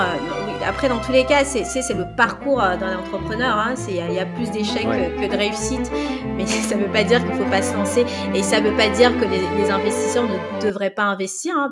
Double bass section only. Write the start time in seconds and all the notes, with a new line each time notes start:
0.00 G1
0.63 C2
1.92 A1
2.55 C2
3.16 D2
3.77 A1
4.38 E2
4.99 D2
5.60 C2
6.21 C2
6.81 F2
7.43 F#2
8.04 F2
8.64 E2
9.26 F2
9.89 F#2
10.53 G2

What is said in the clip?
Euh, oui, après, dans tous les cas, c'est le parcours euh, d'un entrepreneur. Hein, il y, y, a plus d'échecs que, de réussites, mais ça ne veut pas dire qu'il ne faut pas se lancer. Et ça ne veut pas dire que les, les investisseurs ne devraient pas investir, hein,